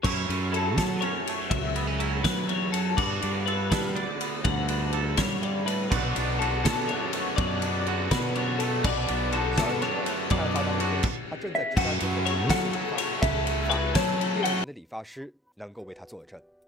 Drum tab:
CC |x-----|------|x-----|------|
RD |-xxxxx|xxxxxx|-xxxxx|xxxxxx|
SD |---o--|---o--|---o--|---o--|
BD |o--o--|o--o--|o--o--|o--o--|

CC |x-----|------|x-----|---x--|
RD |-xxxxx|xxxxxx|-xxxxx|xxx---|
SD |---o--|---o--|---o--|------|
BD |o--o--|o--o--|o--o--|o--o--|

CC |x-----|------|
RD |-xxxxx|xxxxxx|
SD |---o--|---o--|
BD |o--o--|o--o--|